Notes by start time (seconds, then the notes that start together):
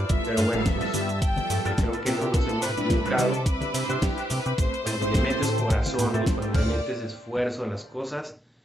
Already playing: E4 F4 A4 B4 A5 E6
0.09 G1 G3 B3 E4 F4 A4 E5, kick, closed hi-hat, cabasa
0.25 closed hi-hat, cabasa
0.37 G2 E4 F4 A4 B4 F5, open hi-hat, cabasa
0.53 G1 F3 G3 B3 A4 E5, closed hi-hat, low conga, cabasa
0.66 G1 E5, kick, snare, closed hi-hat, cabasa
0.81 E4 F4 A4 B4, closed hi-hat, low conga, cabasa
0.93 G2 G3 B3 E4 F4 G4, open hi-hat, high conga, cabasa
1.09 closed hi-hat, cabasa
1.22 G1 G5, muted clean electric guitar stroke, kick, closed hi-hat, cabasa
1.37 F3 G3 B3 A4 E5, closed hi-hat, high conga, cabasa
1.50 G2, open hi-hat, cabasa
1.65 G2 E4 F4 A4 D5, closed hi-hat, cabasa
1.78 G1 G3 B3 E4 F4 A4, kick, snare, closed hi-hat, cabasa
1.93 E4 F4 A4 B4, closed hi-hat, cabasa
2.05 C3 D4 E4 G4 B4 C5 E5 D6, open hi-hat, low conga, cabasa
2.21 C3, closed hi-hat, cabasa
2.34 C2 G3 C4 D4 E4 A4 B4, kick, closed hi-hat, cabasa
2.49 closed hi-hat, cabasa
2.61 C3 D4 E4 B4 C5, open hi-hat, cabasa
2.77 G3 C4 D4 E4 B5, closed hi-hat, low conga, cabasa
2.90 C2, muted clean electric guitar stroke, kick, snare, closed hi-hat, cabasa
3.05 D4 E4 B4 C5, closed hi-hat, low conga, cabasa
3.18 C3 G3 C4 D4 E4 A4, open hi-hat, high conga, cabasa
3.34 closed hi-hat, cabasa
3.46 C2 B4, muted clean electric guitar stroke, kick, closed hi-hat, cabasa
3.61 G3 C4 D4 E4 B5, closed hi-hat, high conga, cabasa
3.74 C3, open hi-hat, cabasa
3.83 C5
3.89 C3 D4 E4 B4 C5, closed hi-hat, cabasa
4.02 C2 G3 C4 D4 E4 G4 B4, kick, snare, closed hi-hat, cabasa
4.17 D4 E4 B4 C5, closed hi-hat, cabasa
4.30 C3, open hi-hat, low conga, cabasa
4.39 B4
4.46 C3, closed hi-hat, cabasa
4.58 A1 A3 C4 E4 G4 B4 C5 G5, kick, closed hi-hat, cabasa
4.74 closed hi-hat, cabasa
4.86 A2 C4 G4 A4 B4, open hi-hat, cabasa
5.01 A1 A3 C4 E4 G4 C5, closed hi-hat, low conga, cabasa
5.14 A1, kick, snare, closed hi-hat, cabasa
5.29 C4 G4 A4 B4, closed hi-hat, low conga, cabasa
5.42 A2 A3 C4 E4 G4 A4 A5, open hi-hat, high conga, cabasa
5.58 closed hi-hat, high conga, cabasa
5.70 A1 G5, muted clean electric guitar stroke, kick, closed hi-hat, cabasa
5.85 A3 C4 E4 G4 B4 F5, closed hi-hat, high conga, cabasa
5.98 A2, open hi-hat, cabasa
6.13 A2 A3 C4 E4 G4 A4 B4 C5 E5, closed hi-hat, cabasa
6.26 A1, kick, snare, closed hi-hat, cabasa
6.41 A3 C4 E4 G4 A4 B4, closed hi-hat, cabasa
6.52 D2 A3 C4 D4 F4 C5 D5, kick, crash, low conga